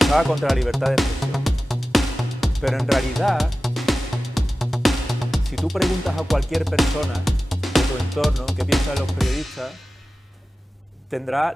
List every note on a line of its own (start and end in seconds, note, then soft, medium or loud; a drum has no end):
0.01 0.12 C#2 medium
0.01 kick loud
0.01 snare loud
0.01 closed hi-hat medium
0.13 closed hi-hat soft
0.25 0.47 C#3 medium
0.25 closed hi-hat soft
0.37 closed hi-hat soft
0.50 0.71 C#2 medium
0.50 kick loud
0.50 closed hi-hat medium
0.62 closed hi-hat soft
0.74 0.85 C#3 medium
0.74 closed hi-hat medium
0.86 0.97 C#3 medium
0.86 closed hi-hat soft
0.98 1.20 C#2 medium
0.98 kick loud
0.98 snare loud
0.98 closed hi-hat medium
1.10 closed hi-hat soft
1.22 1.33 C#3 medium
1.22 closed hi-hat medium
1.34 1.45 C#3 loud
1.34 closed hi-hat soft
1.46 1.57 B1 loud
1.46 kick loud
1.46 closed hi-hat medium
1.58 closed hi-hat soft
1.71 1.92 B2 medium
1.71 closed hi-hat medium
1.83 closed hi-hat soft
1.95 2.06 B1 medium
1.95 kick loud
1.95 snare loud
1.95 closed hi-hat medium
2.07 closed hi-hat soft
2.19 2.41 B2 medium
2.19 closed hi-hat soft
2.31 closed hi-hat soft
2.43 2.65 B1 loud
2.43 kick loud
2.43 closed hi-hat medium
2.55 closed hi-hat soft
2.67 2.78 B2 medium
2.67 closed hi-hat medium
2.80 2.90 B2 medium
2.80 closed hi-hat soft
2.92 3.13 B1 medium
2.92 kick loud
2.92 snare loud
2.92 closed hi-hat medium
3.04 closed hi-hat soft
3.16 3.27 B2 medium
3.16 closed hi-hat medium
3.28 3.39 B2 medium
3.28 closed hi-hat soft
3.40 3.51 B1 loud
3.40 kick loud
3.40 closed hi-hat medium
3.52 closed hi-hat soft
3.64 3.86 B2 loud
3.64 closed hi-hat medium
3.76 snare soft
3.76 closed hi-hat soft
3.88 3.99 B1 medium
3.88 kick loud
3.88 snare loud
3.88 closed hi-hat medium
4.01 closed hi-hat soft
4.13 4.34 B2 medium
4.13 closed hi-hat soft
4.25 closed hi-hat soft
4.37 4.58 B1 medium
4.37 kick loud
4.37 closed hi-hat medium
4.49 closed hi-hat soft
4.61 4.72 B2 medium
4.61 closed hi-hat medium
4.73 4.84 B2 loud
4.73 closed hi-hat soft
4.85 5.07 B1 loud
4.85 kick loud
4.85 snare loud
4.85 closed hi-hat medium
4.97 closed hi-hat soft
5.09 5.20 B2 loud
5.09 closed hi-hat medium
5.21 5.32 B2 medium
5.21 closed hi-hat soft
5.34 5.44 F#1 loud
5.34 kick loud
5.34 closed hi-hat medium
5.46 closed hi-hat soft
5.58 5.79 F#2 loud
5.58 closed hi-hat medium
5.70 closed hi-hat soft
5.82 5.93 F#1 medium
5.82 kick loud
5.82 snare loud
5.82 closed hi-hat loud
5.94 closed hi-hat soft
6.06 6.28 F#2 medium
6.06 closed hi-hat soft
6.18 closed hi-hat soft
6.30 6.52 F#1 medium
6.30 kick loud
6.30 closed hi-hat medium
6.42 closed hi-hat soft
6.54 6.65 F#2 medium
6.54 closed hi-hat medium
6.67 6.77 F#2 medium
6.67 closed hi-hat soft
6.79 7.00 F#1 medium
6.79 kick loud
6.79 snare loud
6.79 closed hi-hat loud
6.91 closed hi-hat soft
7.03 7.14 F#2 medium
7.03 closed hi-hat medium
7.15 7.26 F#2 medium
7.15 closed hi-hat soft
7.27 7.38 F#1 loud
7.27 kick loud
7.27 closed hi-hat loud
7.39 closed hi-hat soft
7.51 7.73 F#2 loud
7.51 closed hi-hat medium
7.63 snare soft
7.63 closed hi-hat soft
7.75 7.86 F#1 medium
7.75 kick loud
7.75 snare loud
7.75 closed hi-hat loud
7.88 closed hi-hat soft
8.00 8.21 F#2 medium
8.00 closed hi-hat soft
8.12 closed hi-hat soft
8.24 8.35 F#1 medium
8.24 kick loud
8.24 closed hi-hat medium
8.36 closed hi-hat soft
8.48 8.59 F#2 loud
8.48 closed hi-hat medium
8.60 8.71 F#2 loud
8.60 closed hi-hat soft
8.72 8.94 F#1 loud
8.72 kick loud
8.72 snare loud
8.72 closed hi-hat loud
8.84 closed hi-hat soft
8.96 9.07 F#2 loud
8.96 closed hi-hat medium
9.09 9.19 F#2 medium
9.09 closed hi-hat soft
9.21 9.43 G#1 medium
9.21 kick loud
9.21 crash medium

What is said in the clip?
estaba contra la libertad de expresión. Pero en realidad, si tú preguntas a cualquier persona de tu entorno qué piensa de los periodistas, tendrá